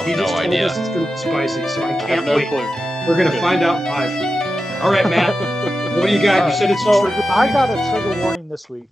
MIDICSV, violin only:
0, 0, Header, 1, 2, 480
1, 0, Start_track
1, 0, Key_signature, 1, "major"
1, 0, Tempo, 751880
1, 315, Time_signature, 3, 2, 24, 8
1, 1754, Tempo, 731707
1, 2714, Tempo, 726392
1, 3674, Tempo, 707547
1, 5498, End_track
2, 0, Start_track
2, 0, Title_t, "Violin"
2, 0, Program_c, 0, 40
2, 0, Note_on_c, 0, 76, 96
2, 86, Note_on_c, 0, 74, 85
2, 96, Note_off_c, 0, 76, 0
2, 314, Note_off_c, 0, 74, 0
2, 318, Note_on_c, 0, 72, 84
2, 1043, Note_on_c, 0, 74, 91
2, 1053, Note_off_c, 0, 72, 0
2, 1161, Note_on_c, 0, 78, 79
2, 1171, Note_off_c, 0, 74, 0
2, 1276, Note_on_c, 0, 76, 90
2, 1286, Note_off_c, 0, 78, 0
2, 1516, Note_on_c, 0, 81, 82
2, 1526, Note_off_c, 0, 76, 0
2, 1644, Note_on_c, 0, 83, 91
2, 1653, Note_off_c, 0, 81, 0
2, 1752, Note_off_c, 0, 83, 0
2, 1756, Note_on_c, 0, 81, 95
2, 2237, Note_on_c, 0, 78, 87
2, 2246, Note_off_c, 0, 81, 0
2, 2482, Note_on_c, 0, 76, 95
2, 2492, Note_off_c, 0, 78, 0
2, 2725, Note_on_c, 0, 78, 94
2, 2735, Note_off_c, 0, 76, 0
2, 2842, Note_on_c, 0, 74, 88
2, 2851, Note_off_c, 0, 78, 0
2, 2959, Note_on_c, 0, 76, 87
2, 2969, Note_off_c, 0, 74, 0
2, 3183, Note_off_c, 0, 76, 0
2, 3187, Note_on_c, 0, 74, 91
2, 3914, Note_on_c, 0, 76, 96
2, 3924, Note_off_c, 0, 74, 0
2, 4155, Note_on_c, 0, 78, 98
2, 4166, Note_off_c, 0, 76, 0
2, 4391, Note_on_c, 0, 83, 108
2, 4401, Note_off_c, 0, 78, 0
2, 4627, Note_off_c, 0, 83, 0
2, 4635, Note_on_c, 0, 79, 115
2, 5091, Note_off_c, 0, 79, 0
2, 5095, Note_on_c, 0, 78, 93
2, 5227, Note_on_c, 0, 74, 91
2, 5237, Note_off_c, 0, 78, 0
2, 5341, Note_on_c, 0, 76, 104
2, 5351, Note_off_c, 0, 74, 0
2, 5498, Note_off_c, 0, 76, 0
2, 5498, End_track
0, 0, End_of_file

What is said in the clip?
No, he just no told idea. us it's going to be spicy, so I I have can't no wait. clue. We're going to find out live. All right, Matt. What do you got? All you right, said it's so trigger I got a trigger warning this week.